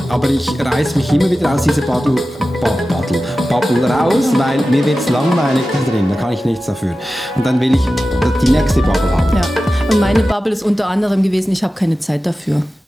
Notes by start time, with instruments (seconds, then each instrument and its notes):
0.00 analog synth pad B3 D4 F#4 D5 G#5, analog synth lead G#4, tambourine, riser
0.13 synth arpeggio sound B3, tambourine, djembe tone, low conga
0.23 synth arpeggio sound B4, tambourine, djembe slap, muted conga
0.37 tambourine, djembe tone
0.47 synth arpeggio sound B3, analog synth lead B4, mid tom, tambourine
0.61 synth arpeggio sound B3, tambourine, muted conga, djembe slap
0.72 cross-stick, tambourine, djembe tone, low conga
0.85 synth arpeggio sound G#4, tambourine, high conga
0.95 analog synth lead D5, mid tom, tambourine, muted conga, djembe tone
1.09 synth arpeggio sound F#3, tambourine, djembe slap
1.20 synth arpeggio sound B4, tambourine, high conga
1.34 analog synth lead D5, tambourine, djembe tone
1.44 synth arpeggio sound B3, mid tom, tambourine, muted conga, high conga
1.57 synth arpeggio sound B3, tambourine, djembe tone, djembe bass
1.68 analog synth lead B4, cross-stick, tambourine, high conga, low conga
1.81 synth arpeggio sound G#4, tambourine, muted conga
1.92 analog synth lead G#4, analog synth pad B4, mid tom, tambourine, djembe tone
2.06 synth arpeggio sound D4, tambourine, low conga
2.17 synth arpeggio sound B4, tambourine, djembe slap, muted conga, djembe tone
2.31 tambourine
2.41 synth arpeggio sound B3, analog synth lead B4, mid tom, tambourine, djembe bass
2.54 synth arpeggio sound B4, tambourine, muted conga, djembe tone
2.65 cross-stick, tambourine, djembe bass, low conga
2.78 synth arpeggio sound G#4, tambourine, djembe tone, high conga
2.89 analog synth lead D5, mid tom, tambourine, djembe slap, muted conga, high conga
3.03 synth arpeggio sound B4, tambourine
3.13 synth arpeggio sound B4, tambourine, high conga, djembe tone
3.27 analog synth lead D5, tambourine, low conga
3.38 synth arpeggio sound B3, mid tom, tambourine, muted conga, high conga, djembe tone
3.51 synth arpeggio sound B4, tambourine, high conga
3.62 analog synth lead B4, cross-stick, tambourine
3.75 synth arpeggio sound G#4, muted conga, djembe tone, high conga
3.86 analog synth pad A3 E4 C#5, analog synth lead A4, mid tom, tambourine
3.99 synth arpeggio sound B3, tambourine, djembe tone, low conga
4.10 synth arpeggio sound B4, mid tom, tambourine, muted conga, djembe slap
4.23 tambourine
4.29 analog synth lead C#5
4.34 synth arpeggio sound B3, analog synth lead B4, mid tom, tambourine, djembe tone
4.48 synth arpeggio sound B3, tambourine, djembe slap, muted conga
4.59 mid tom, tambourine, djembe tone, low conga
4.72 synth arpeggio sound A4, tambourine, high conga
4.83 analog synth lead C#5, mid tom, tambourine, muted conga
4.97 synth arpeggio sound B3, tambourine, djembe slap, djembe tone
5.07 synth arpeggio sound B4, mid tom, tambourine, high conga
5.20 analog synth lead C#5, tambourine, djembe tone
5.31 synth arpeggio sound B3, mid tom, tambourine, muted conga, high conga
5.45 synth arpeggio sound B3, tambourine, djembe bass
5.55 analog synth lead B4, mid tom, tambourine, djembe tone, high conga, low conga
5.69 synth arpeggio sound A4, tambourine, muted conga
6.77 swell
7.73 detuned saw bass B1, analog synth pad B3 D4 F#4 G#4 C#5, analog synth lead B4, kick, tambourine
7.87 synth arpeggio sound B3, tambourine, djembe tone
7.97 synth arpeggio sound B4, open hi-hat, tambourine, djembe slap
8.11 detuned saw bass B1, tambourine, djembe tone
8.22 synth arpeggio sound B3, kick, cross-stick, tambourine
8.35 synth arpeggio sound B3, tambourine, djembe slap
8.46 detuned saw bass F#1, open hi-hat, tambourine, djembe tone
8.59 synth arpeggio sound G#4, tambourine
8.70 analog synth lead D5, kick, tambourine, djembe tone
8.84 synth arpeggio sound F#3, tambourine
8.94 synth arpeggio sound B4, analog synth lead E5, cross-stick, open hi-hat, tambourine
9.08 tambourine, djembe tone
9.19 synth arpeggio sound B3, kick, tambourine
9.32 synth arpeggio sound B3, tambourine, djembe tone, djembe bass
9.42 analog synth lead D5, open hi-hat, tambourine
9.56 synth arpeggio sound G#4, cross-stick, tambourine, djembe slap
9.66 analog synth lead D5, kick, tambourine, djembe tone
9.81 synth arpeggio sound D4, tambourine
9.91 analog synth lead B4, synth arpeggio sound B4, open hi-hat, tambourine, djembe slap, djembe tone
10.05 detuned saw bass B1, tambourine
10.15 synth arpeggio sound B3, analog synth lead B4, kick, cross-stick, tambourine, djembe bass
10.29 djembe slap, djembe tone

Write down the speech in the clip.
Aber ich reiß mich immer wieder aus dieser Bubble, Bubble, Bubble raus, ja. weil mir wird es langweilig da drin. Da kann ich nichts dafür. Und dann will ich die nächste Bubble haben. Ja. Und meine Bubble ist unter anderem gewesen, ich habe keine Zeit dafür.